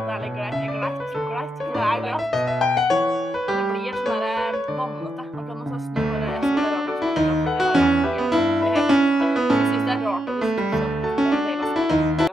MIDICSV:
0, 0, Header, 1, 2, 480
1, 0, Start_track
1, 0, Key_signature, 2, "major"
1, 0, Tempo, 617920
1, 889, Time_signature, 2, 2, 24, 8
1, 1361, Tempo, 579151
1, 3281, Tempo, 625000
1, 5201, Tempo, 584226
1, 7121, Tempo, 607287
1, 8561, Tempo, 587659
1, 9824, End_track
2, 0, Start_track
2, 0, Title_t, "Grand piano"
2, 0, Program_c, 0, 0
2, 0, Note_on_c, 0, 45, 54
2, 0, Note_on_c, 0, 64, 34
2, 0, Note_on_c, 0, 73, 70
2, 147, Note_off_c, 0, 45, 0
2, 163, Note_on_c, 0, 47, 47
2, 366, Note_off_c, 0, 73, 0
2, 392, Note_off_c, 0, 47, 0
2, 403, Note_on_c, 0, 76, 75
2, 406, Note_on_c, 0, 49, 48
2, 525, Note_off_c, 0, 76, 0
2, 528, Note_on_c, 0, 74, 62
2, 640, Note_on_c, 0, 73, 71
2, 649, Note_off_c, 0, 74, 0
2, 755, Note_off_c, 0, 49, 0
2, 766, Note_off_c, 0, 73, 0
2, 777, Note_on_c, 0, 71, 62
2, 857, Note_off_c, 0, 64, 0
2, 890, Note_on_c, 0, 69, 66
2, 893, Note_off_c, 0, 71, 0
2, 894, Note_on_c, 0, 50, 53
2, 894, Note_on_c, 0, 62, 31
2, 1103, Note_off_c, 0, 69, 0
2, 1231, Note_off_c, 0, 50, 0
2, 1244, Note_on_c, 0, 73, 68
2, 1355, Note_on_c, 0, 74, 68
2, 1358, Note_on_c, 0, 45, 54
2, 1360, Note_off_c, 0, 73, 0
2, 1573, Note_off_c, 0, 74, 0
2, 1704, Note_off_c, 0, 45, 0
2, 1722, Note_on_c, 0, 76, 83
2, 1809, Note_off_c, 0, 62, 0
2, 1839, Note_on_c, 0, 75, 95
2, 1840, Note_off_c, 0, 76, 0
2, 1842, Note_on_c, 0, 47, 67
2, 1958, Note_off_c, 0, 75, 0
2, 1959, Note_on_c, 0, 76, 84
2, 2073, Note_on_c, 0, 79, 94
2, 2077, Note_off_c, 0, 76, 0
2, 2183, Note_off_c, 0, 47, 0
2, 2194, Note_off_c, 0, 79, 0
2, 2204, Note_on_c, 0, 78, 94
2, 2313, Note_on_c, 0, 73, 105
2, 2318, Note_off_c, 0, 78, 0
2, 2319, Note_on_c, 0, 52, 70
2, 2661, Note_off_c, 0, 52, 0
2, 2671, Note_off_c, 0, 73, 0
2, 2678, Note_on_c, 0, 71, 79
2, 2794, Note_on_c, 0, 67, 89
2, 2795, Note_off_c, 0, 71, 0
2, 2797, Note_on_c, 0, 55, 68
2, 3013, Note_off_c, 0, 67, 0
2, 3148, Note_off_c, 0, 55, 0
2, 3164, Note_on_c, 0, 71, 82
2, 3272, Note_on_c, 0, 73, 89
2, 3277, Note_on_c, 0, 57, 64
2, 3285, Note_off_c, 0, 71, 0
2, 3488, Note_off_c, 0, 73, 0
2, 3511, Note_on_c, 0, 71, 75
2, 3623, Note_off_c, 0, 57, 0
2, 3634, Note_off_c, 0, 71, 0
2, 3638, Note_on_c, 0, 73, 73
2, 3751, Note_on_c, 0, 74, 60
2, 3752, Note_on_c, 0, 50, 49
2, 3760, Note_off_c, 0, 73, 0
2, 3989, Note_off_c, 0, 50, 0
2, 4001, Note_on_c, 0, 52, 46
2, 4215, Note_off_c, 0, 74, 0
2, 4236, Note_off_c, 0, 52, 0
2, 4252, Note_on_c, 0, 50, 47
2, 4485, Note_off_c, 0, 50, 0
2, 4502, Note_on_c, 0, 49, 50
2, 4728, Note_off_c, 0, 49, 0
2, 4733, Note_on_c, 0, 57, 89
2, 4739, Note_on_c, 0, 38, 71
2, 4965, Note_off_c, 0, 38, 0
2, 4970, Note_on_c, 0, 66, 54
2, 4975, Note_on_c, 0, 69, 49
2, 4979, Note_on_c, 0, 74, 53
2, 5084, Note_off_c, 0, 57, 0
2, 5091, Note_on_c, 0, 61, 96
2, 5202, Note_on_c, 0, 62, 92
2, 5203, Note_off_c, 0, 61, 0
2, 5305, Note_off_c, 0, 66, 0
2, 5308, Note_off_c, 0, 69, 0
2, 5311, Note_off_c, 0, 74, 0
2, 5418, Note_off_c, 0, 62, 0
2, 5448, Note_on_c, 0, 66, 56
2, 5452, Note_on_c, 0, 69, 54
2, 5455, Note_on_c, 0, 74, 63
2, 5570, Note_on_c, 0, 64, 97
2, 5618, Note_off_c, 0, 66, 0
2, 5621, Note_off_c, 0, 69, 0
2, 5623, Note_off_c, 0, 74, 0
2, 5686, Note_off_c, 0, 64, 0
2, 5688, Note_on_c, 0, 63, 109
2, 5691, Note_on_c, 0, 39, 73
2, 5901, Note_off_c, 0, 63, 0
2, 5918, Note_off_c, 0, 39, 0
2, 5929, Note_on_c, 0, 69, 52
2, 5932, Note_on_c, 0, 71, 57
2, 5937, Note_on_c, 0, 78, 62
2, 6046, Note_on_c, 0, 66, 111
2, 6098, Note_off_c, 0, 69, 0
2, 6100, Note_off_c, 0, 71, 0
2, 6104, Note_off_c, 0, 78, 0
2, 6163, Note_off_c, 0, 66, 0
2, 6168, Note_on_c, 0, 61, 121
2, 6170, Note_on_c, 0, 40, 85
2, 6382, Note_off_c, 0, 61, 0
2, 6398, Note_off_c, 0, 40, 0
2, 6405, Note_on_c, 0, 67, 65
2, 6407, Note_on_c, 0, 71, 66
2, 6410, Note_on_c, 0, 76, 68
2, 6528, Note_on_c, 0, 59, 93
2, 6576, Note_off_c, 0, 67, 0
2, 6577, Note_off_c, 0, 71, 0
2, 6578, Note_off_c, 0, 76, 0
2, 6639, Note_on_c, 0, 64, 114
2, 6643, Note_off_c, 0, 59, 0
2, 6646, Note_on_c, 0, 43, 81
2, 6868, Note_off_c, 0, 64, 0
2, 6875, Note_off_c, 0, 43, 0
2, 6880, Note_on_c, 0, 64, 60
2, 6883, Note_on_c, 0, 71, 57
2, 6887, Note_on_c, 0, 76, 67
2, 6998, Note_on_c, 0, 62, 107
2, 7111, Note_on_c, 0, 61, 122
2, 7120, Note_off_c, 0, 62, 0
2, 7227, Note_off_c, 0, 64, 0
2, 7228, Note_off_c, 0, 71, 0
2, 7231, Note_off_c, 0, 76, 0
2, 7352, Note_on_c, 0, 64, 65
2, 7355, Note_on_c, 0, 71, 63
2, 7361, Note_on_c, 0, 76, 65
2, 7472, Note_off_c, 0, 61, 0
2, 7479, Note_on_c, 0, 59, 105
2, 7527, Note_off_c, 0, 64, 0
2, 7529, Note_off_c, 0, 71, 0
2, 7533, Note_off_c, 0, 76, 0
2, 7589, Note_on_c, 0, 61, 108
2, 7592, Note_on_c, 0, 45, 65
2, 7592, Note_on_c, 0, 69, 57
2, 7593, Note_on_c, 0, 81, 53
2, 7598, Note_off_c, 0, 59, 0
2, 7931, Note_off_c, 0, 45, 0
2, 7979, Note_off_c, 0, 69, 0
2, 7980, Note_off_c, 0, 81, 0
2, 8163, Note_off_c, 0, 61, 0
2, 8200, Note_on_c, 0, 59, 84
2, 8313, Note_on_c, 0, 57, 98
2, 8320, Note_off_c, 0, 59, 0
2, 8437, Note_off_c, 0, 57, 0
2, 8441, Note_on_c, 0, 55, 90
2, 8558, Note_on_c, 0, 57, 93
2, 8560, Note_off_c, 0, 55, 0
2, 8564, Note_on_c, 0, 38, 65
2, 8800, Note_off_c, 0, 38, 0
2, 8809, Note_on_c, 0, 66, 52
2, 8810, Note_on_c, 0, 69, 52
2, 8815, Note_on_c, 0, 81, 58
2, 8926, Note_off_c, 0, 57, 0
2, 8930, Note_on_c, 0, 61, 102
2, 9042, Note_on_c, 0, 62, 89
2, 9049, Note_off_c, 0, 61, 0
2, 9153, Note_off_c, 0, 66, 0
2, 9154, Note_off_c, 0, 69, 0
2, 9157, Note_off_c, 0, 81, 0
2, 9287, Note_on_c, 0, 66, 57
2, 9290, Note_on_c, 0, 69, 56
2, 9294, Note_on_c, 0, 81, 61
2, 9401, Note_off_c, 0, 62, 0
2, 9403, Note_on_c, 0, 64, 102
2, 9457, Note_off_c, 0, 66, 0
2, 9459, Note_off_c, 0, 69, 0
2, 9461, Note_off_c, 0, 81, 0
2, 9515, Note_on_c, 0, 63, 109
2, 9522, Note_off_c, 0, 64, 0
2, 9524, Note_on_c, 0, 39, 73
2, 9660, Note_off_c, 0, 63, 0
2, 9752, Note_on_c, 0, 64, 116
2, 9754, Note_off_c, 0, 39, 0
2, 9758, Note_on_c, 0, 66, 55
2, 9762, Note_on_c, 0, 71, 57
2, 9766, Note_on_c, 0, 81, 65
2, 9824, Note_off_c, 0, 64, 0
2, 9824, Note_off_c, 0, 66, 0
2, 9824, Note_off_c, 0, 71, 0
2, 9824, Note_off_c, 0, 81, 0
2, 9824, End_track
0, 0, End_of_file